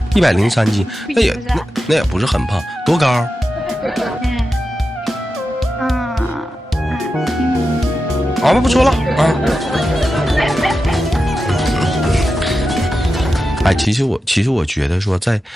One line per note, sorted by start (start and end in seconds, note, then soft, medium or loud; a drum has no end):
0.12 kick loud
0.12 closed hi-hat medium
0.39 closed hi-hat soft
0.66 snare loud
0.66 clap medium
0.66 closed hi-hat medium
0.94 closed hi-hat medium
1.22 kick medium
1.22 closed hi-hat medium
1.49 kick medium
1.49 closed hi-hat medium
1.76 snare loud
1.76 clap medium
1.76 closed hi-hat medium
2.04 kick medium
2.04 closed hi-hat medium
2.32 2.77 G#5 loud
2.32 kick loud
2.32 closed hi-hat medium
2.59 closed hi-hat soft
2.75 3.17 F#5 medium
2.87 snare loud
2.87 clap medium
2.87 closed hi-hat loud
3.14 3.42 F5 medium
3.14 closed hi-hat medium
3.42 3.86 D#5 medium
3.42 kick medium
3.42 closed hi-hat medium
3.69 closed hi-hat medium
3.85 4.25 F#5 medium
3.97 snare loud
3.97 clap medium
3.97 closed hi-hat medium
4.24 kick medium
4.24 closed hi-hat medium
4.39 kick medium
4.52 4.97 G5 loud
4.52 kick medium
4.52 closed hi-hat medium
4.80 kick medium
4.80 closed hi-hat medium
4.95 5.08 F5 medium
5.07 5.38 E5 medium
5.07 snare loud
5.07 clap medium
5.07 closed hi-hat medium
5.35 5.65 C5 medium
5.35 closed hi-hat medium
5.62 6.18 F5 medium
5.62 kick medium
5.62 closed hi-hat medium
5.89 kick medium
5.89 closed hi-hat medium
6.17 kick medium
6.17 crash medium
6.72 6.94 D#2 loud
6.72 8.90 D#3 medium
6.72 8.90 F#3 medium
6.72 8.90 A#3 medium
6.72 8.91 C#4 medium
6.72 8.91 G#4 medium
6.72 7.13 G#5 loud
6.72 kick loud
6.72 closed hi-hat loud
6.99 7.42 C#4 medium
6.99 7.42 F4 medium
6.99 7.42 F#4 medium
6.99 7.43 G#4 medium
6.99 closed hi-hat medium
7.14 7.25 D#3 loud
7.14 7.57 F#5 loud
7.27 7.49 D#2 medium
7.27 snare loud
7.27 clap loud
7.27 closed hi-hat loud
7.55 7.77 D#2 medium
7.55 7.97 C#4 medium
7.55 7.97 F4 medium
7.55 7.98 F#4 medium
7.55 7.98 A#4 medium
7.55 7.82 F5 loud
7.55 open hi-hat medium
7.83 8.22 D#5 loud
7.83 kick loud
7.83 closed hi-hat loud
8.09 8.32 C#2 medium
8.09 8.52 C#4 medium
8.09 8.52 F4 medium
8.09 8.52 F#4 medium
8.09 8.52 A#4 loud
8.09 closed hi-hat medium
8.25 8.62 F#5 loud
8.37 snare loud
8.37 clap medium
8.37 closed hi-hat medium
8.52 8.62 A#1 medium
8.65 8.76 E2 loud
8.65 8.92 C#4 medium
8.65 8.92 F4 medium
8.65 8.93 F#4 medium
8.65 8.93 G#4 medium
8.65 kick loud
8.65 open hi-hat medium
8.80 8.90 D#2 medium
8.80 kick medium
8.92 9.14 D2 loud
8.92 11.10 D3 medium
8.92 11.10 C4 medium
8.92 11.10 G4 medium
8.92 11.10 E5 medium
8.92 9.37 A5 loud
8.92 kick loud
8.92 closed hi-hat loud
9.20 9.53 D2 loud
9.20 9.62 C4 medium
9.20 9.62 E4 medium
9.20 9.63 F4 medium
9.20 9.63 G4 medium
9.20 closed hi-hat medium
9.35 9.78 G5 loud
9.47 snare loud
9.47 clap medium
9.47 closed hi-hat loud
9.74 9.97 D#2 medium
9.74 10.17 C4 medium
9.74 10.17 E4 medium
9.74 10.18 F4 medium
9.74 10.18 G4 medium
9.74 9.99 F5 loud
9.74 open hi-hat medium
9.97 10.05 D#5 medium
10.03 10.45 E5 loud
10.03 kick loud
10.03 closed hi-hat loud
10.17 10.27 D2 loud
10.30 10.52 D3 loud
10.30 10.72 C4 medium
10.30 10.73 E4 medium
10.30 10.73 F4 medium
10.30 10.73 G4 medium
10.30 kick loud
10.30 closed hi-hat medium
10.46 10.83 D5 medium
10.57 snare loud
10.57 clap medium
10.57 closed hi-hat medium
10.85 11.07 E2 loud
10.85 11.13 C4 medium
10.85 11.13 E4 medium
10.85 11.13 F4 medium
10.85 11.13 G4 loud
10.85 kick medium
10.85 open hi-hat medium
11.12 11.35 D#2 loud
11.12 13.30 D#3 medium
11.12 13.30 F#3 medium
11.12 13.30 A#3 medium
11.12 13.30 C#4 medium
11.12 13.30 G#4 medium
11.12 11.50 G#5 loud
11.12 kick loud
11.12 closed hi-hat loud
11.40 11.82 C#4 medium
11.40 11.83 F4 medium
11.40 11.83 F#4 medium
11.40 11.83 G#4 medium
11.40 closed hi-hat soft
11.49 11.57 F5 medium
11.55 11.65 D#3 loud
11.55 11.99 F#5 loud
11.67 11.89 D#2 medium
11.67 snare loud
11.67 clap medium
11.67 closed hi-hat loud
11.95 12.17 D#2 medium
11.95 12.38 C#4 medium
11.95 12.38 F4 medium
11.95 12.38 F#4 medium
11.95 12.38 A#4 medium
11.95 12.26 F5 loud
11.95 open hi-hat medium
12.22 12.66 D#5 medium
12.22 kick loud
12.22 closed hi-hat medium
12.50 12.72 C#2 medium
12.50 12.93 C#4 medium
12.50 12.93 F4 medium
12.50 12.93 F#4 medium
12.50 12.93 G#4 loud
12.50 closed hi-hat medium
12.66 13.03 F#5 loud
12.77 snare loud
12.77 clap medium
12.77 closed hi-hat medium
12.92 13.03 A#1 medium
13.05 13.17 E2 loud
13.05 13.33 C#4 medium
13.05 13.33 F4 medium
13.05 13.33 F#4 medium
13.05 13.33 G#4 medium
13.05 kick medium
13.05 open hi-hat medium
13.20 13.30 D#2 loud
13.20 kick medium
13.33 13.55 D2 loud
13.33 13.85 D3 medium
13.33 13.85 C4 medium
13.33 13.85 G4 medium
13.33 13.85 E5 medium
13.33 13.72 A5 loud
13.33 kick loud
13.33 closed hi-hat loud
13.60 13.85 D2 loud
13.60 13.85 C4 medium
13.60 13.85 E4 medium
13.60 13.85 F4 medium
13.60 13.85 G4 medium
13.60 kick loud
13.60 closed hi-hat soft
13.76 13.85 G5 loud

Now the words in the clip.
一百零三斤，那也那那也不是很胖，多高？嗯。啊啊嗯，啊不不说了啊。哎，其实我其实我觉得说，在